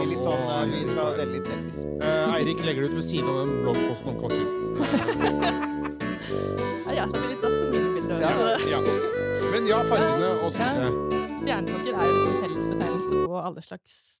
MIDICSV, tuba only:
0, 0, Header, 1, 2, 480
1, 0, Start_track
1, 0, Key_signature, 2, "major"
1, 0, Tempo, 568182
1, 498, Time_signature, 2, 2, 24, 8
1, 5308, Key_signature, 1, "major"
1, 11205, End_track
2, 0, Start_track
2, 0, Title_t, "Tuba"
2, 0, Program_c, 0, 58
2, 12, Note_on_c, 0, 42, 66
2, 326, Note_off_c, 0, 42, 0
2, 493, Note_on_c, 0, 33, 74
2, 807, Note_off_c, 0, 33, 0
2, 969, Note_on_c, 0, 42, 67
2, 1193, Note_off_c, 0, 42, 0
2, 1219, Note_on_c, 0, 40, 64
2, 1435, Note_off_c, 0, 40, 0
2, 1454, Note_on_c, 0, 38, 86
2, 1770, Note_off_c, 0, 38, 0
2, 1943, Note_on_c, 0, 33, 68
2, 2256, Note_off_c, 0, 33, 0
2, 2419, Note_on_c, 0, 40, 78
2, 2732, Note_off_c, 0, 40, 0
2, 2909, Note_on_c, 0, 35, 82
2, 3218, Note_off_c, 0, 35, 0
2, 3381, Note_on_c, 0, 33, 78
2, 3693, Note_off_c, 0, 33, 0
2, 3862, Note_on_c, 0, 33, 75
2, 4174, Note_off_c, 0, 33, 0
2, 4345, Note_on_c, 0, 38, 89
2, 4658, Note_off_c, 0, 38, 0
2, 4828, Note_on_c, 0, 38, 65
2, 4986, Note_off_c, 0, 38, 0
2, 5070, Note_on_c, 0, 35, 67
2, 5177, Note_off_c, 0, 35, 0
2, 5192, Note_on_c, 0, 33, 68
2, 5298, Note_off_c, 0, 33, 0
2, 5304, Note_on_c, 0, 31, 95
2, 5619, Note_off_c, 0, 31, 0
2, 5795, Note_on_c, 0, 37, 77
2, 6106, Note_off_c, 0, 37, 0
2, 6276, Note_on_c, 0, 38, 87
2, 6586, Note_off_c, 0, 38, 0
2, 6758, Note_on_c, 0, 33, 82
2, 7067, Note_off_c, 0, 33, 0
2, 7241, Note_on_c, 0, 31, 91
2, 7547, Note_off_c, 0, 31, 0
2, 7716, Note_on_c, 0, 31, 84
2, 8023, Note_off_c, 0, 31, 0
2, 8186, Note_on_c, 0, 33, 90
2, 8496, Note_off_c, 0, 33, 0
2, 8666, Note_on_c, 0, 45, 68
2, 8774, Note_off_c, 0, 45, 0
2, 8787, Note_on_c, 0, 43, 70
2, 8895, Note_off_c, 0, 43, 0
2, 8905, Note_on_c, 0, 42, 61
2, 9012, Note_off_c, 0, 42, 0
2, 9025, Note_on_c, 0, 40, 64
2, 9126, Note_off_c, 0, 40, 0
2, 9131, Note_on_c, 0, 38, 84
2, 9447, Note_off_c, 0, 38, 0
2, 9618, Note_on_c, 0, 33, 78
2, 9931, Note_off_c, 0, 33, 0
2, 10093, Note_on_c, 0, 31, 93
2, 10405, Note_off_c, 0, 31, 0
2, 10574, Note_on_c, 0, 33, 88
2, 10886, Note_off_c, 0, 33, 0
2, 11050, Note_on_c, 0, 38, 92
2, 11205, Note_off_c, 0, 38, 0
2, 11205, End_track
0, 0, End_of_file